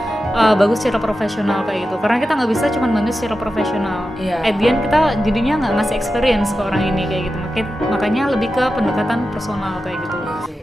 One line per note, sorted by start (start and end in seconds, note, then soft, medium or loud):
0.00 0.39 F#1 medium
0.00 0.39 F#2 medium
0.00 0.40 D#4 medium
0.00 0.44 F#4 medium
0.00 0.43 A#4 medium
0.00 0.26 C#5 medium
0.00 0.44 F5 loud
0.00 0.07 G#5 medium
0.00 0.44 A#5 medium
0.00 0.44 C#6 medium
0.07 0.25 D#5 medium
0.07 0.24 G#5 medium
0.25 0.59 C#5 medium
0.25 0.43 F#5 medium
0.40 2.49 G#1 medium
0.40 2.49 G#2 medium
0.40 1.24 D#4 medium
0.40 1.24 G#4 medium
0.40 1.25 A#4 medium
0.40 1.25 C5 medium
0.44 1.26 F#5 loud
1.47 2.30 D#4 medium
1.47 2.30 G#4 medium
1.47 2.31 A#4 medium
1.47 2.31 C5 medium
1.47 2.01 G#5 medium
1.82 1.99 F#5 medium
2.03 2.18 G#5 medium
2.20 2.52 A#5 medium
2.53 4.61 D#2 medium
2.53 4.61 D#3 medium
2.53 3.36 D#4 medium
2.53 3.37 F#4 medium
2.53 3.37 A#4 medium
2.53 3.37 C#5 medium
2.53 3.38 F5 loud
3.57 4.41 D#4 medium
3.57 4.41 F#4 medium
3.57 4.41 A#4 medium
3.57 4.42 C#5 medium
3.57 4.42 G#5 medium
4.61 6.71 C#2 medium
4.61 6.71 C#3 medium
4.61 5.45 D4 medium
4.61 5.46 G#4 medium
4.61 5.46 B4 medium
4.61 5.47 C#5 medium
4.61 5.47 F5 loud
5.68 6.52 D4 medium
5.68 6.52 G#4 medium
5.68 6.53 B4 medium
5.68 6.53 C#5 medium
5.68 5.77 F#5 medium
5.78 6.21 G#5 medium
6.05 6.21 F5 medium
6.22 6.39 G#5 medium
6.40 6.73 B5 medium
6.73 8.82 D#2 medium
6.73 8.83 D#3 medium
6.73 7.57 D#4 medium
6.73 6.81 F#4 medium
6.73 7.58 B4 medium
6.73 7.58 C#5 medium
6.73 7.59 F#5 loud
6.81 7.61 G4 medium
7.80 8.63 D#4 medium
7.80 7.87 F#4 medium
7.80 8.64 B4 medium
7.80 8.17 C#5 medium
7.80 8.17 F#5 loud
7.87 8.67 G4 medium
8.33 8.50 C#5 medium
8.33 8.50 G5 medium
8.52 8.69 F#5 medium
8.52 8.68 B5 medium
8.70 9.03 C#5 medium
8.70 9.03 G5 medium
8.84 10.46 G#1 medium
8.84 10.46 G#2 medium
8.84 9.68 D#4 medium
8.84 9.69 G#4 medium
8.84 9.69 A#4 medium
8.84 9.70 C5 medium
8.84 9.70 F#5 loud
9.93 10.08 C6 medium
9.93 10.09 F#6 medium
10.10 10.26 C6 medium
10.10 10.26 F6 medium
10.27 10.44 A#5 medium
10.27 10.44 D#6 medium